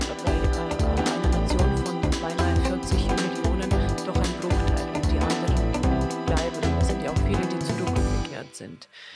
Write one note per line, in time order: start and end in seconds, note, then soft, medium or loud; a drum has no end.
0.00 0.27 E3 medium
0.00 0.27 B3 medium
0.00 0.27 D4 medium
0.00 1.57 E4 medium
0.00 0.28 G4 medium
0.00 1.57 D5 medium
0.00 3.68 G5 medium
0.00 3.68 B5 medium
0.00 snare loud
0.00 clap loud
0.00 closed hi-hat medium
0.00 tambourine loud
0.19 closed hi-hat medium
0.27 0.48 G1 medium
0.27 0.76 E3 loud
0.27 0.76 B3 medium
0.27 0.38 D4 medium
0.27 0.77 D4 medium
0.27 0.77 G4 loud
0.27 kick medium
0.27 open hi-hat medium
0.27 tambourine medium
0.44 kick medium
0.44 closed hi-hat medium
0.53 closed hi-hat medium
0.53 tambourine medium
0.71 0.75 D2 soft
0.71 0.76 D4 medium
0.71 closed hi-hat soft
0.79 1.01 D2 medium
0.79 muted clean electric guitar stroke soft
0.79 kick loud
0.79 closed hi-hat medium
0.79 tambourine medium
0.97 1.44 E3 medium
0.97 1.03 B3 medium
0.97 1.44 B3 medium
0.97 1.44 D4 medium
0.97 1.44 G4 loud
0.97 closed hi-hat soft
1.06 1.17 B3 medium
1.06 snare loud
1.06 clap loud
1.06 closed hi-hat medium
1.06 tambourine medium
1.24 1.31 B1 medium
1.24 kick medium
1.24 closed hi-hat medium
1.32 1.47 A1 loud
1.32 muted clean electric guitar stroke soft
1.32 closed hi-hat medium
1.50 1.57 B1 loud
1.50 1.56 D4 medium
1.50 closed hi-hat medium
1.59 1.81 C2 loud
1.59 2.18 E3 medium
1.59 2.18 B3 medium
1.59 1.70 C4 medium
1.59 2.19 C4 medium
1.59 3.70 E4 medium
1.59 2.19 G4 medium
1.59 3.69 B4 medium
1.59 kick loud
1.59 closed hi-hat medium
1.59 tambourine medium
1.77 closed hi-hat medium
1.86 muted clean electric guitar stroke soft
1.86 closed hi-hat medium
1.86 tambourine medium
2.03 2.11 D2 medium
2.03 2.09 D4 medium
2.03 kick loud
2.03 closed hi-hat soft
2.12 snare loud
2.12 clap loud
2.12 closed hi-hat medium
2.12 tambourine loud
2.30 closed hi-hat medium
2.38 2.60 E2 medium
2.38 2.88 E3 loud
2.38 2.89 B3 medium
2.38 2.89 C4 medium
2.38 2.50 E4 medium
2.38 2.89 G4 loud
2.38 open hi-hat medium
2.38 tambourine medium
2.56 kick medium
2.56 closed hi-hat soft
2.65 2.76 C4 loud
2.65 closed hi-hat medium
2.65 tambourine medium
2.83 2.87 G1 soft
2.83 closed hi-hat soft
2.91 3.13 G1 loud
2.91 muted clean electric guitar stroke soft
2.91 kick loud
2.91 closed hi-hat medium
2.91 tambourine medium
3.09 3.56 E3 loud
3.09 3.15 B3 medium
3.09 3.56 B3 medium
3.09 3.56 C4 medium
3.09 3.56 G4 loud
3.09 closed hi-hat soft
3.18 muted clean electric guitar stroke soft
3.18 snare loud
3.18 clap medium
3.18 closed hi-hat medium
3.18 tambourine loud
3.36 closed hi-hat medium
3.44 3.56 A3 medium
3.44 kick medium
3.44 closed hi-hat medium
3.62 3.68 B3 medium
3.62 closed hi-hat medium
3.71 3.93 G1 loud
3.71 4.31 E3 medium
3.71 3.83 G3 medium
3.71 4.31 B3 medium
3.71 4.31 D4 medium
3.71 7.92 E4 medium
3.71 4.31 G4 loud
3.71 5.82 D5 medium
3.71 7.92 E5 medium
3.71 7.92 B5 medium
3.71 kick loud
3.71 closed hi-hat medium
3.71 tambourine medium
3.89 closed hi-hat medium
3.98 muted clean electric guitar stroke soft
3.98 closed hi-hat medium
3.98 tambourine medium
4.15 4.23 A1 medium
4.15 4.21 B3 medium
4.15 kick loud
4.15 closed hi-hat medium
4.24 snare loud
4.24 clap loud
4.24 closed hi-hat medium
4.24 tambourine loud
4.42 closed hi-hat medium
4.50 4.73 G1 medium
4.50 5.01 E3 loud
4.50 5.01 B3 medium
4.50 4.62 D4 medium
4.50 5.01 D4 medium
4.50 5.01 G4 medium
4.50 kick medium
4.50 open hi-hat medium
4.50 tambourine medium
4.68 kick medium
4.68 closed hi-hat soft
4.77 closed hi-hat medium
4.77 tambourine medium
4.95 4.99 D2 medium
4.95 5.01 D4 medium
4.95 closed hi-hat soft
5.03 5.26 D2 medium
5.03 muted clean electric guitar stroke soft
5.03 kick loud
5.03 closed hi-hat medium
5.03 tambourine medium
5.21 5.68 E3 loud
5.21 5.27 B3 medium
5.21 5.68 B3 medium
5.21 5.69 D4 medium
5.21 5.69 A4 loud
5.21 closed hi-hat soft
5.30 5.42 B3 medium
5.30 snare loud
5.30 clap medium
5.30 closed hi-hat medium
5.30 tambourine medium
5.48 5.56 B1 medium
5.48 kick loud
5.48 closed hi-hat medium
5.57 5.72 A1 loud
5.57 muted clean electric guitar stroke soft
5.57 closed hi-hat medium
5.74 5.82 B1 medium
5.74 5.80 D4 medium
5.74 closed hi-hat medium
5.83 6.05 C2 loud
5.83 6.43 E3 medium
5.83 6.43 B3 medium
5.83 5.95 C4 medium
5.83 6.44 C4 medium
5.83 5.93 F#4 medium
5.83 7.94 B4 medium
5.83 kick loud
5.83 closed hi-hat medium
5.91 6.47 G4 medium
6.01 closed hi-hat medium
6.10 muted clean electric guitar stroke soft
6.10 closed hi-hat medium
6.28 6.35 D2 medium
6.28 6.33 B3 medium
6.28 kick loud
6.28 closed hi-hat soft
6.37 snare loud
6.37 clap loud
6.37 closed hi-hat medium
6.54 closed hi-hat medium
6.63 6.85 E2 loud
6.63 7.13 E3 medium
6.63 6.74 A3 medium
6.63 7.13 B3 medium
6.63 7.14 C4 medium
6.63 7.14 E4 loud
6.63 snare medium
6.63 closed hi-hat medium
6.81 kick medium
6.81 closed hi-hat soft
6.89 7.01 G3 loud
6.89 closed hi-hat medium
7.08 7.12 G1 medium
7.08 closed hi-hat soft
7.16 7.38 G1 loud
7.16 muted clean electric guitar stroke soft
7.16 kick loud
7.16 closed hi-hat medium
7.34 7.81 E3 medium
7.34 7.40 B3 medium
7.34 7.81 B3 medium
7.34 7.81 C4 medium
7.34 7.81 F#4 loud
7.34 closed hi-hat soft
7.43 muted clean electric guitar stroke soft
7.43 closed hi-hat medium
7.43 high tom medium
7.61 closed hi-hat medium
7.61 mid tom medium
7.69 7.81 A3 medium
7.69 mid tom medium
7.69 open hi-hat medium
7.87 7.93 B3 medium
7.87 closed hi-hat medium
7.87 floor tom medium
7.96 8.21 G1 loud
7.96 8.21 E3 medium
7.96 8.21 G3 medium
7.96 8.12 B3 medium
7.96 8.21 B3 medium
7.96 8.21 D4 medium
7.96 8.21 E4 medium
7.96 8.21 G4 medium
7.96 8.21 B4 medium
7.96 8.21 G5 medium
7.96 kick loud
7.96 crash medium